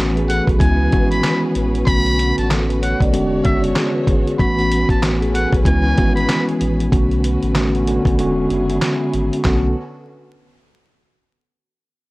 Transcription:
Already playing: sub bass A1, tine electric piano E3 A3 B3 C#4 F#4, string section E3 A3 C#4 F#4 B4
0.17 tine electric piano G#4, closed hi-hat
0.29 tine electric piano A4, muted trumpet F#5, closed hi-hat
0.47 sub bass B1, tine electric piano F#4, kick, closed hi-hat
0.60 sub bass C#2, tine electric piano E3 G#3 B3 C#4 E4, string section B3 C#4 G#4, muted trumpet G#5, kick, closed hi-hat
0.91 sub bass G#1, tine electric piano D#3 G#3 B3 C#4 F#4, kick, closed hi-hat
0.98 tine electric piano E3
1.11 muted trumpet B5, closed hi-hat
1.24 snare, clap, closed hi-hat
1.55 sub bass A1, closed hi-hat
1.75 closed hi-hat
1.86 sub bass B1, tine electric piano D3 A3 B3 C#4 F#4, string section D3 A3 F#4, muted trumpet B5, kick, closed hi-hat
2.06 closed hi-hat
2.19 closed hi-hat
2.37 sub bass A1, muted trumpet A5, closed hi-hat
2.50 snare, clap, closed hi-hat
2.69 tine electric piano B4, closed hi-hat
2.82 tine electric piano C#5, muted trumpet F#5, closed hi-hat
3.00 sub bass B1, tine electric piano D5, kick, closed hi-hat
3.11 sub bass E1, tine electric piano D3 G#3 B3 C#4 F#4, string section E3 G#3 D4 C#5, closed hi-hat
3.45 sub bass F#1, muted trumpet E5, kick, closed hi-hat
3.64 closed hi-hat
3.76 tine electric piano G#4, snare, clap, closed hi-hat
3.95 tine electric piano B4
4.07 sub bass G#1, tine electric piano G#4, kick, closed hi-hat
4.27 tine electric piano F#4, closed hi-hat
4.38 sub bass A1, tine electric piano E3 A3 B3 C#4 F#4, string section A3 C#4 B4, muted trumpet B5, kick, closed hi-hat
4.59 closed hi-hat
4.72 closed hi-hat
4.89 sub bass A1, muted trumpet A5, kick, closed hi-hat
5.02 tine electric piano F#4, snare, clap, closed hi-hat
5.22 tine electric piano G#4, closed hi-hat
5.34 tine electric piano A4, muted trumpet F#5, closed hi-hat
5.53 sub bass B1, tine electric piano F#4, kick, closed hi-hat
5.65 sub bass C#2, tine electric piano E3 G#3 B3 C#4 E4, string section E3 B3 G#4, muted trumpet G#5, kick, closed hi-hat
5.96 sub bass G#1, tine electric piano D#3 G#3 B3 C#4 F#4, kick, closed hi-hat
6.03 tine electric piano E3
6.16 muted trumpet B5, closed hi-hat
6.29 snare, clap, closed hi-hat
6.48 closed hi-hat
6.61 sub bass A1, closed hi-hat
6.80 closed hi-hat
6.91 sub bass B1, tine electric piano D3 A3 B3 C#4 F#4, string section D3 A3 C#4 F#4 B4, kick, closed hi-hat
7.11 closed hi-hat
7.24 closed hi-hat
7.43 sub bass A1, closed hi-hat
7.55 tine electric piano D3 A3 B3 C#4 F#4, snare, clap, closed hi-hat
7.75 closed hi-hat
7.87 tine electric piano D3 A3 B3 C#4 F#4, closed hi-hat
8.05 sub bass B1, kick, closed hi-hat
8.18 sub bass E1, tine electric piano D3 G#3 B3 C#4 F#4, string section F#3 E4 G#4, closed hi-hat
8.50 sub bass F#1, closed hi-hat
8.70 closed hi-hat
8.82 snare, clap, closed hi-hat
9.13 sub bass G#1, closed hi-hat
9.33 closed hi-hat
9.45 sub bass B1, tine electric piano D3 A3 B3 C#4 F#4, string section D3 B3 C#4 F#4 A4, kick, snare, clap

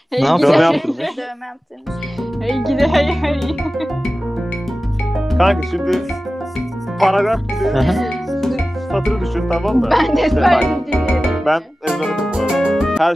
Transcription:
1.86 upright bass A#1, grand piano F3 F4, high conga
2.03 high conga, claves
2.18 grand piano A#3 A#4, high conga
2.33 upright bass G#1, high conga
2.49 grand piano G#4 G#5, high conga, claves
2.65 grand piano D#4 D#5, high conga
2.80 upright bass D#2, high conga
2.95 grand piano F#4 F#5, high conga
3.11 high conga, claves
3.26 grand piano C#4 C#5, high conga
3.42 high conga
3.58 upright bass F2, grand piano F4 F5, claves
3.74 grand piano C4 C5, high conga
3.90 upright bass C2, grand piano F4 F5, high conga
4.05 upright bass A#1, high conga, claves
4.21 grand piano A#3 A#4
4.36 grand piano F3 F4, high conga
4.52 high conga, claves
4.68 grand piano A#3 A#4, high conga
4.83 upright bass G#1, high conga
4.99 grand piano G#4 G#5, high conga, claves
5.15 grand piano D#4 D#5, high conga
5.30 upright bass D#2, high conga
5.46 grand piano F#4 F#5, high conga
5.62 high conga, claves
5.78 grand piano C#4 C#5, high conga
5.93 high conga
6.09 upright bass F2, grand piano F4 F5, claves
6.25 grand piano C4 C5, high conga
6.40 grand piano F4 F5, high conga
6.55 upright bass A#1, high conga, claves
6.72 grand piano A#3 A#4
6.87 grand piano F3 F4, high conga
7.02 high conga, claves
7.18 grand piano A#3 A#4, high conga
7.33 upright bass G#1, high conga
7.49 grand piano G#4 G#5, high conga, claves
7.64 grand piano D#4 D#5, high conga
7.80 upright bass D#2, high conga
7.96 grand piano F#4 F#5, high conga
8.12 high conga, claves
8.27 grand piano C#4 C#5, high conga
8.43 high conga
8.58 upright bass F2, grand piano F4 F5, claves
8.74 grand piano C4 C5, high conga
8.90 upright bass C2, grand piano F4 F5, high conga
9.05 upright bass A#1, high conga, claves
9.21 grand piano A#3 A#4
9.36 grand piano F3 F4, high conga
9.52 high conga, claves
9.68 grand piano A#3 A#4, high conga
9.84 upright bass G#1, high conga
10.00 grand piano G#4 G#5, high conga, claves
10.15 grand piano D#4 D#5, high conga
10.31 upright bass D#2, high conga
10.46 grand piano F#4 F#5, high conga
10.61 upright bass D#2, grand piano D#4 F#4 A#4, high conga, claves
10.92 upright bass D#2, grand piano D#4 F#4 A#4, high conga, claves
11.08 upright bass D#2, grand piano D#4 F#4 A#4, high conga, claves
11.24 upright bass F2, grand piano D#4 F4 A4, high conga, claves
11.87 grand piano F3 F4 F5, trombone F3, trumpet F4, high bongo, high conga, maracas
12.03 trombone G#3, trumpet G#4, high conga, claves, maracas
12.18 grand piano G#3 G#4 A#4, high bongo, high conga, maracas
12.33 upright bass F2, trombone C4, trumpet C5, high bongo, high conga, maracas
12.49 grand piano F3 F4 F5, trombone C#4, trumpet C#5, high bongo, high conga, claves, maracas
12.64 grand piano G#3 G#4 A#4, high bongo, high conga, maracas
12.80 upright bass E2, trombone D#4, trumpet D#5, high bongo, low bongo, high conga, maracas

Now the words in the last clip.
Hey Ne yaptırmış. Dövme yaptırmış. hey gidi hey hey. Kanka şimdi paragraf gibi satırı düşün tamam mı? Ben de İşte ezberledim dinleye dinleye. Ben ezberledim bu arada. Her